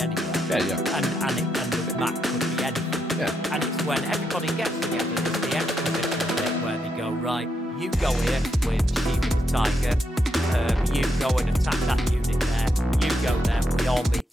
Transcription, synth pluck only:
0.00 0.10 E3 medium
0.34 0.45 E3 medium
0.52 0.58 E4 medium
0.86 1.01 B3 medium
1.03 1.14 E3 medium
1.21 1.36 G3 medium
1.38 1.48 E3 loud
1.72 1.82 E3 medium
1.90 1.96 E4 medium
2.24 2.39 B3 medium
2.41 2.51 E3 medium
2.59 2.74 G3 medium
2.76 2.86 E3 loud
3.10 3.20 E3 medium
3.28 3.34 E4 medium
3.62 3.77 B3 medium
3.79 3.89 E3 medium
3.97 4.12 G3 medium
4.14 4.24 E3 medium
4.48 4.58 E3 medium
4.66 4.72 E4 medium
5.00 5.15 B3 medium
5.17 5.27 E3 medium
5.35 5.50 G3 medium
5.52 5.62 E3 loud
5.86 5.96 E3 medium
6.03 6.10 E4 medium
6.38 6.53 B3 medium

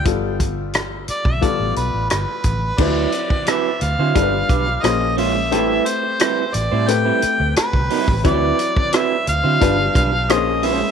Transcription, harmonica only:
1.10 1.28 D5 medium
1.27 1.45 E5 medium
1.44 1.76 D5 medium
1.77 2.09 B4 medium
2.10 2.81 B4 medium
2.79 3.48 D5 medium
3.48 3.83 E5 medium
3.82 4.85 F5 medium
4.84 5.18 D#5 medium
5.18 5.88 E5 medium
5.87 6.56 C5 medium
6.55 6.90 D5 medium
6.89 7.56 G5 loud
7.57 8.21 B4 medium
8.27 8.96 D5 loud
8.94 9.28 E5 loud
9.29 10.33 F5 loud
10.31 10.67 D#5 loud
10.66 10.91 E5 medium

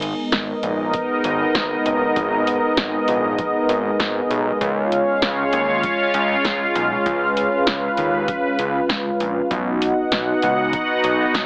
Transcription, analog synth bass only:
0.00 0.14 G#1 loud
0.33 0.54 G#1 loud
0.63 0.95 A#1 medium
1.24 1.46 G#1 loud
1.55 1.76 G#1 loud
1.85 2.07 F#1 medium
2.16 2.59 G#1 loud
2.78 2.99 G#1 medium
3.08 3.40 A#1 medium
3.69 3.91 G#1 loud
4.00 4.21 G#1 loud
4.30 4.52 B1 medium
4.61 5.04 C#2 medium
5.23 5.44 C#2 loud
5.53 5.85 D#2 medium
6.14 6.36 C#2 loud
6.45 6.66 C#2 medium
6.75 6.97 B1 medium
7.06 7.49 C#2 loud
7.67 7.89 C#2 loud
7.98 8.30 D#2 medium
8.59 8.80 C#2 loud
8.89 9.11 C#2 loud
9.20 9.42 A#1 medium
9.51 9.94 B1 loud
10.12 10.34 B1 loud
10.43 10.75 C#2 medium
11.04 11.25 B1 medium
11.34 11.46 B1 loud

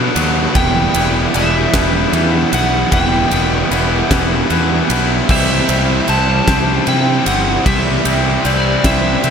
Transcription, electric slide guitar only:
0.00 0.12 F#5 medium
0.56 1.37 G5 loud
1.36 2.57 E5 loud
2.54 2.93 F#5 medium
2.94 4.86 G5 loud
5.31 6.11 E5 loud
6.09 6.90 A5 loud
6.88 7.27 G5 loud
7.27 7.63 F#5 loud
7.67 8.46 E5 loud
8.46 8.86 D5 medium
8.85 9.30 E5 loud

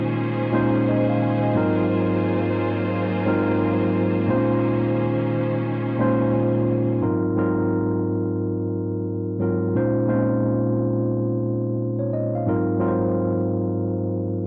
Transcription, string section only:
0.00 1.54 D#3 medium
0.00 1.52 A#3 medium
0.00 1.54 C#4 medium
0.00 6.98 G#4 medium
0.00 6.98 C5 medium
1.56 4.26 F#3 medium
1.56 6.97 A#3 medium
1.56 4.26 F4 medium
4.29 6.99 D#3 medium
4.29 6.99 C#4 medium

